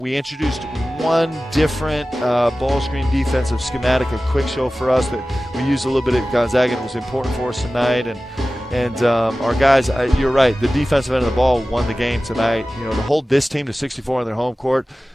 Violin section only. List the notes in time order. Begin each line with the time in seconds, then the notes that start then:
0.42 A4 A5
2.69 B4 B5
4.39 C#5 C#6
4.96 B4 B5
7.24 A4 A5
8.37 C#5 C#6
9.50 D#5 D#6
11.21 C#5 C#6
11.78 B4 B5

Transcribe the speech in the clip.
We introduced one different uh, ball screen defensive schematic, a quick show for us that we used a little bit at Gonzaga, and it was important for us tonight. And and um, our guys, you're right. The defensive end of the ball won the game tonight. You know, to hold this team to 64 on their home court,